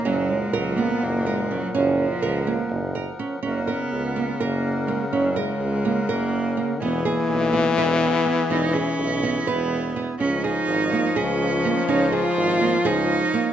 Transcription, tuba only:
X:1
M:7/8
L:1/8
Q:1/4=124
K:F#
V:1 name="Tuba" clef=bass
F,,,2 C,,2 F,,,3 | F,,,2 C,,2 F,,,2 z | F,,,2 C,,2 F,,,3 | F,,,2 C,,2 F,,,3 |
=E,,,2 B,,,2 E,,,2 z | =E,,,2 B,,,2 E,,,3 | C,,2 G,,,2 C,,3 | C,,2 G,,,2 C,,2 z |]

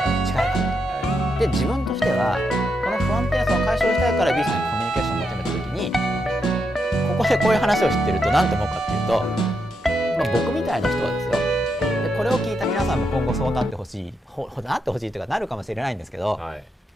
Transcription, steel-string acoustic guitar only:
X:1
M:4/4
L:1/8
Q:"Swing" 1/4=122
K:Bdor
V:1 name="Steel-string acoustic guitar"
[C,F,A,CF] z [C,F,A,CF] z [C,F,A,CF] z [C,F,A,CF] z | [B,,F,B,^DF] z [B,,F,B,DF] z [B,,F,B,DF] z [B,,F,B,DF] z | [E,B,EG] z [E,B,EG] z [E,B,EG] z [E,B,EG] z | [B,,F,B,DF] z [B,,F,B,DF] z [B,,F,B,DF] z [B,,F,B,DF] z |
[D,F,A,EF] z [D,F,A,EF] z [D,F,A,EF] z [D,F,A,EF] z | [E,B,DG] z [E,B,DG] z [E,B,DG] z [E,B,DG] z | [C,E,A,CF] z [C,E,A,CF] z [C,E,A,CF] z [C,E,A,CF] z |]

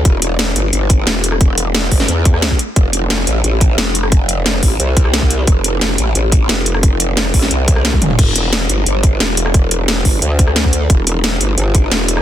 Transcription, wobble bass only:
X:1
M:4/4
L:1/8
Q:1/4=177
K:Ephr
V:1 name="Wobble bass" clef=bass
E,,,3 G,,, G,,,2 E,,,2- | E,,,3 G,,, E,,3 z | F,,,3 A,,, A,,,2 F,,,2- | F,,,3 A,,, C,,4 |
F,,,3 A,,, A,,,2 F,,,2- | F,,,3 A,,, C,,3 F,,, | E,,,3 G,,, G,,,2 E,,,2- | E,,,3 G,,, D,,4 |
E,,,3 G,,, G,,,2 E,,,2 |]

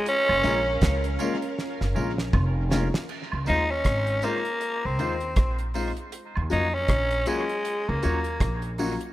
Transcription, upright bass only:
X:1
M:4/4
L:1/16
Q:"Swing 16ths" 1/4=79
K:Db
V:1 name="Upright bass" clef=bass
z G,,, B,,,2 D,,2 z3 G,,, B,,,2 F,,,3 z | z D,, E,,2 A,,,2 z3 C,, E,,2 B,,,3 z | z E,, F,,2 B,,,2 z3 D,, E,,2 B,,,3 z |]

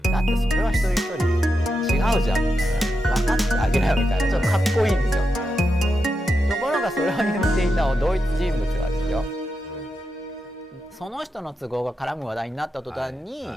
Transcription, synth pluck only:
X:1
M:4/4
L:1/8
Q:1/4=130
K:Ebm
V:1 name="Synth pluck"
G, B, E2 G F E B, | G, B, E2 G F E B, | G, B, D2 g G D B, | F, A, D2 f F D A, |
[G,B,EF]8- | [G,B,EF]8 |]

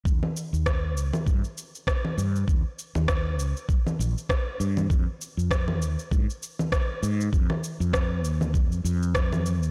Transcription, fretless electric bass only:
X:1
M:4/4
L:1/16
Q:"Swing 16ths" 1/4=99
K:Ebmix
V:1 name="Fretless electric bass" clef=bass
E,, z2 E,,3 D,, z G,, z4 z G,,2 | E,, z2 E,,3 D,, z3 B,,, z3 G,,2 | z3 F,,3 E,, z A,, z4 z A,,2 | F,, z2 F,,3 E,,3 F,, F,,4- F,, E,, |]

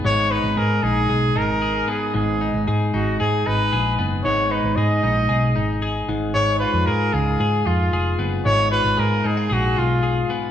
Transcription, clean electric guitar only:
X:1
M:4/4
L:1/16
Q:1/4=114
K:B
V:1 name="Clean electric guitar"
[G,,B,DG]2 D2 G2 D2 G2 D2 G2 B,2 | G,,2 D2 G2 D2 G2 D2 G2 B,2 | G,,2 D2 G2 D2 G2 D2 G2 G,,2 | G,,2 ^E2 G2 E2 G2 E2 G2 B,2 |
G,,2 ^E2 G2 D E G2 E2 G2 B,2 |]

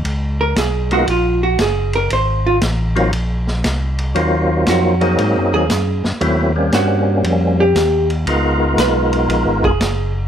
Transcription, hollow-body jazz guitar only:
X:1
M:4/4
L:1/8
Q:"Swing" 1/4=117
K:Abmix
V:1 name="Hollow-body jazz guitar"
z B A G F G A B | c F z6 | z2 G3 A2 z | z2 G3 =G2 z |
z2 _c3 A2 z |]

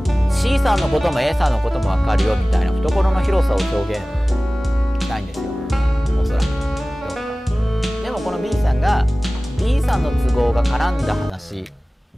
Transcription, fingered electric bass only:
X:1
M:4/4
L:1/16
Q:"Swing 16ths" 1/4=85
K:D
V:1 name="Fingered electric bass" clef=bass
F,,,3 z C,,2 z4 A,,,2 z4 | z16 | D,,3 z C,,2 z4 A,,,2 z4 | ^G,,,4 z2 G,,,2 C,,4 z2 =G,,,2 |]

